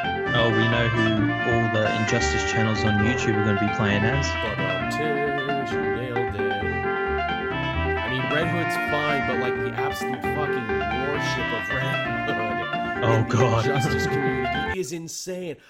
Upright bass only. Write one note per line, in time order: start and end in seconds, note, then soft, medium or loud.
0.03 0.13 F1 medium
0.26 0.35 C2 loud
0.38 0.63 G2 medium
0.72 0.89 C2 medium
1.06 1.14 C2 medium
1.17 1.34 A#1 loud
1.51 1.77 A#2 medium
1.85 1.94 A1 medium
2.07 2.17 G1 loud
2.20 2.37 D2 medium
2.43 2.51 G2 medium
2.53 2.73 G1 medium
2.76 2.96 F1 medium
2.98 3.16 F1 loud
3.44 3.70 D2 medium
3.78 3.86 F2 medium
3.89 4.06 C2 medium
4.12 4.38 E2 medium
4.47 4.81 C3 medium
4.80 4.97 A#1 medium
5.25 5.51 G1 medium
5.60 5.68 A1 medium
5.71 5.88 G1 loud
5.93 6.19 A#1 medium
6.28 6.62 G2 medium
6.60 6.78 F1 loud
7.06 7.33 D2 medium
7.40 7.49 F2 medium
7.50 7.68 C2 medium
7.73 8.00 E2 medium
8.09 8.43 C3 medium
8.42 8.59 A#1 loud
8.87 9.14 G1 medium
9.22 9.30 A#2 medium
9.32 9.50 G1 medium
9.55 9.82 A#1 medium
9.90 10.25 G2 medium
10.23 10.41 F1 medium
10.69 10.95 D2 medium
11.03 11.12 A#1 medium
11.14 11.31 C2 loud
11.37 11.63 E2 medium
11.72 12.06 C3 medium
12.05 12.22 A#1 loud
12.50 12.76 G1 medium
12.84 12.93 A1 medium
12.95 13.13 G1 medium
13.19 13.45 A#1 medium
13.53 13.88 G2 medium
13.86 14.03 F1 loud
14.32 14.58 D2 medium
14.66 14.74 F2 medium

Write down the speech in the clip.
Oh, we know who all the Injustice channels on YouTube are going to be playing as. But um, Tish, you nailed it. I mean, Red Hood's fine, but like the absolute fucking warship of Red Hood oh, in the God. injustice community is insane.